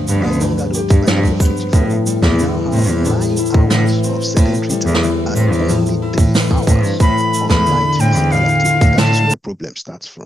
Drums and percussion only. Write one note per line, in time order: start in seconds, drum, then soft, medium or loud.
0.08 open hi-hat medium
0.08 shaker medium
0.23 open hi-hat medium
0.33 shaker soft
0.41 open hi-hat medium
0.41 shaker medium
0.58 shaker medium
0.74 open hi-hat soft
0.74 shaker medium
0.90 kick loud
0.90 open hi-hat medium
0.90 shaker soft
1.07 snare medium
1.07 open hi-hat medium
1.07 shaker medium
1.24 kick medium
1.24 open hi-hat medium
1.24 shaker soft
1.40 kick loud
1.40 shaker medium
1.57 shaker soft
1.73 kick loud
1.73 open hi-hat medium
1.73 shaker medium
1.90 shaker soft
2.06 open hi-hat soft
2.06 shaker medium
2.22 kick medium
2.22 snare medium
2.22 open hi-hat medium
2.22 shaker soft
2.39 open hi-hat medium
2.39 shaker medium
2.72 open hi-hat soft
2.72 shaker soft
2.75 shaker soft
2.78 shaker medium
2.81 shaker medium
2.84 shaker medium
2.86 shaker medium
2.88 open hi-hat medium
2.88 shaker soft
3.04 open hi-hat medium
3.04 shaker medium
3.21 shaker soft
3.29 open hi-hat soft
3.37 shaker medium
3.46 shaker soft
3.54 kick loud
3.70 snare medium
3.70 open hi-hat medium
3.70 shaker medium
3.86 open hi-hat medium
3.86 shaker soft
4.03 shaker medium
4.21 shaker soft
4.37 kick loud
4.37 open hi-hat medium
4.37 shaker medium
4.54 shaker soft
4.70 open hi-hat soft
4.70 shaker medium
4.87 shaker soft
4.94 snare medium
5.03 open hi-hat medium
5.03 shaker medium
5.36 open hi-hat soft
5.36 shaker medium
5.53 open hi-hat medium
5.53 shaker soft
5.69 open hi-hat medium
5.69 shaker medium
5.86 shaker soft
6.02 open hi-hat soft
6.18 kick loud
6.18 open hi-hat medium
6.18 shaker medium
6.35 snare medium
6.35 open hi-hat medium
6.35 shaker medium
6.37 shaker soft
6.43 open hi-hat medium
6.43 shaker soft
6.48 kick medium
6.48 shaker soft
6.51 shaker soft
6.57 shaker soft
6.62 shaker soft
6.67 kick loud
6.67 shaker medium
6.84 shaker soft
7.00 kick loud
7.00 open hi-hat medium
7.00 shaker medium
7.18 shaker soft
7.34 open hi-hat soft
7.34 shaker medium
7.50 kick medium
7.50 snare medium
7.50 open hi-hat medium
7.50 shaker soft
7.66 open hi-hat medium
7.66 shaker medium
7.99 open hi-hat soft
7.99 shaker medium
8.16 open hi-hat soft
8.16 shaker soft
8.31 open hi-hat medium
8.31 shaker medium
8.48 shaker soft
8.65 open hi-hat soft
8.65 shaker medium
8.81 kick loud
8.81 open hi-hat medium
8.81 shaker soft
8.98 snare medium
8.98 open hi-hat medium
8.98 shaker medium
9.14 open hi-hat medium
9.14 shaker soft
9.30 shaker medium